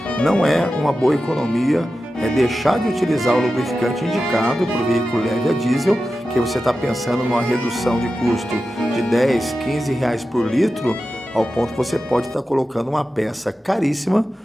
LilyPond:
<<
  \new Staff \with { instrumentName = "Violin" } { \time 2/4 \key ees \minor \tempo 4 = 117 dis''16 des''8 dis''16 ces''16 aes'8 ges'16 | f'4. r8 | ges''4 ees''4 | f''4 aes'4~ |
aes'4 ees''4 | bes'4 f''8 d''8 | ees''4 ces''4 | bes'2~ |
bes'4 bes'4 | ges'4. r8 | \key gis \minor b'16 cis''8 dis''16 e''16 fis''8 e''16 | dis''8. cis''16 dis''4 | }
  \new Staff \with { instrumentName = "Violin" } { \time 2/4 \key ees \minor ais4 ees'4 | d'4. r8 | ees'8 aes'8 ges'8. ees'16 | f'16 ees'8 des'16 ces'8. ees'16 |
d''4 ees''4~ | ees''4 d''8 r8 | ees''4 f''4 | f''4 ges''4 |
aes''4 aes''4 | ges''4. r8 | \key gis \minor dis''4 cis''4~ | cis''2 | }
  \new Staff \with { instrumentName = "Cello" } { \time 2/4 \key ees \minor b4 ees'4 | d'4 bes8. d'16 | ees'8 aes'8 ges'8. ees'16 | f'16 ees'8 des'16 ces'8. ees'16 |
f'8 bes'8 aes'16 ges'8 f'16 | ges'4 aes'16 bes'16 ges'16 aes'16 | ges'8 bes'8 aes'8. f'16 | aes'8 ces''8 ges8. bes16 |
ces'8 f'8 ees'16 d'8 d'16 | ees'4. r8 | \key gis \minor b4 ais4 | g2 | }
  \new Staff \with { instrumentName = "Grand piano" } { \time 2/4 \key ees \minor <b,, ais fis' dis''>4 <aes, ces' f' ees''>4 | bes,4 <bes f' d''>4 | <ees, bes ges' ees''>4 <ges, bes ges' ees''>4 | aes,4 <ces' f' ees''>4 |
<aes, bes f' d''>4 <ges, bes ees' ees''>4 | <bes, bes ees' ees''>4 <bes, bes f' d''>4 | <ees, bes ges' ees''>4 <aes, ces' f' f''>4 | <bes, bes f' d''>4 <ees, bes ges' bes'>4 |
<aes, ces' f' aes'>4 <bes, bes f' aes'>4 | ees,4 <bes ees' ges'>4 | \key gis \minor gis,8 <dis' gis'>8 cis,8 <e' ais'>8 | dis,8 cis'8 ais'8 g'8 | }
>>